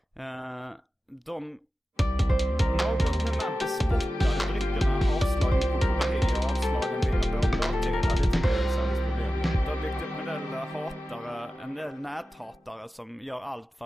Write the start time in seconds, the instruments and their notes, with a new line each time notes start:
1.99 808-style bass C2, string section D#3 G3 C4 G4, harp D5, kick, closed hi-hat
2.19 808-style bass C2, kick, closed hi-hat
2.29 harp C5, kick
2.39 closed hi-hat
2.49 808-style bass D2
2.59 808-style bass C2, harp A#4, kick, closed hi-hat
2.80 harp C5, clap, closed hi-hat
3.00 808-style bass D#2, harp A#4, kick, closed hi-hat
3.06 closed hi-hat
3.13 closed hi-hat
3.20 808-style bass D2, closed hi-hat
3.27 closed hi-hat
3.33 closed hi-hat
3.40 harp A4, closed hi-hat
3.60 string section D3 G3 A#3, harp G4, closed hi-hat
3.80 808-style bass D2, kick, closed hi-hat
3.90 harp F4, kick
4.00 closed hi-hat
4.20 808-style bass G1, harp G4, kick, open hi-hat
4.41 clap, closed hi-hat
4.61 harp F4, closed hi-hat
4.81 808-style bass G1, harp G4, kick, closed hi-hat
5.01 808-style bass G1, kick, open hi-hat
5.21 808-style bass C2, string section D#3 G3 C4, harp D5, kick, closed hi-hat
5.41 808-style bass C2, kick, closed hi-hat
5.51 harp C5, kick
5.61 closed hi-hat
5.81 808-style bass C2, harp A#4, kick, closed hi-hat
6.02 harp C5, clap, closed hi-hat
6.22 808-style bass C2, harp A#4, kick, closed hi-hat
6.29 closed hi-hat
6.35 closed hi-hat
6.42 closed hi-hat
6.49 closed hi-hat
6.55 closed hi-hat
6.62 harp A4, closed hi-hat
6.82 string section D#3 A#3, harp G4, closed hi-hat
7.02 808-style bass D#1, kick, closed hi-hat
7.12 harp F4, kick
7.23 closed hi-hat
7.43 808-style bass D1, harp G4, kick, closed hi-hat
7.53 cross-stick
7.63 clap, closed hi-hat
7.73 harp A4
7.83 closed hi-hat
7.93 harp A#4
8.03 808-style bass D#1, harp A#4, kick, closed hi-hat
8.10 kick, closed hi-hat
8.17 closed hi-hat
8.23 kick, closed hi-hat
8.33 snare, closed hi-hat
8.43 808-style bass C2, string section D#3 G3 C4 G4, harp C5, kick, crash
9.44 snare
9.54 kick